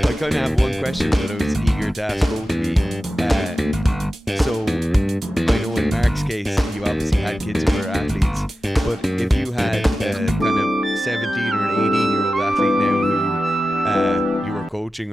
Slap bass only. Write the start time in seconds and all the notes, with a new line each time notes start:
0.31 D#2
0.58 G2
1.00 D#2
1.13 G2
1.40 D2
1.54 G#1
1.67 G1
2.09 G2
2.49 E2
2.77 G2
3.18 E2
3.31 G2
3.58 D2
3.73 G#1
3.86 G1
4.27 G2
4.67 E2
4.94 G2
5.36 E2
5.49 G2
5.77 D2
5.91 G#1
6.04 G1
6.46 G2
6.86 D#2
7.13 G2
7.55 D#2
7.68 G2
7.95 D2
8.09 G#1
8.22 G1
8.64 G2
9.04 F#2
9.31 G2
9.58 G2
9.73 A2
10.00 G2
10.28 G#1